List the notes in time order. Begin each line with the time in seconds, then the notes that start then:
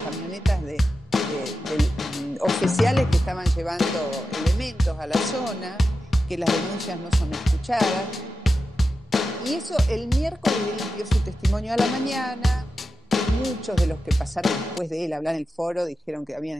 0.12 closed hi-hat
0.46 kick, closed hi-hat
0.79 kick, closed hi-hat
1.13 snare, closed hi-hat
1.46 closed hi-hat
1.65 snare
1.79 kick, closed hi-hat
1.98 snare
2.13 closed hi-hat
2.48 snare
2.64 high tom
2.79 mid tom
2.97 floor tom
3.13 kick, closed hi-hat
3.46 kick, closed hi-hat
3.79 snare, closed hi-hat
4.13 closed hi-hat
4.32 snare
4.46 kick, closed hi-hat
4.80 kick, closed hi-hat
5.13 snare, closed hi-hat
5.47 closed hi-hat
5.80 kick, closed hi-hat
6.13 kick, closed hi-hat
6.46 snare, closed hi-hat
6.80 closed hi-hat
7.13 kick, closed hi-hat
7.32 snare
7.46 kick, closed hi-hat
7.80 snare, closed hi-hat
8.13 closed hi-hat
8.46 kick, closed hi-hat
8.79 kick, closed hi-hat
9.12 snare, closed hi-hat
9.46 closed hi-hat
9.79 kick, closed hi-hat
10.12 kick, closed hi-hat
10.45 snare, closed hi-hat
10.78 snare, closed hi-hat
11.11 kick, closed hi-hat
11.45 kick, closed hi-hat
11.78 snare, closed hi-hat
12.11 closed hi-hat
12.44 kick, closed hi-hat
12.78 closed hi-hat
13.11 snare, closed hi-hat
13.29 kick
13.44 closed hi-hat
13.78 kick, closed hi-hat
14.11 kick, closed hi-hat
14.44 snare, closed hi-hat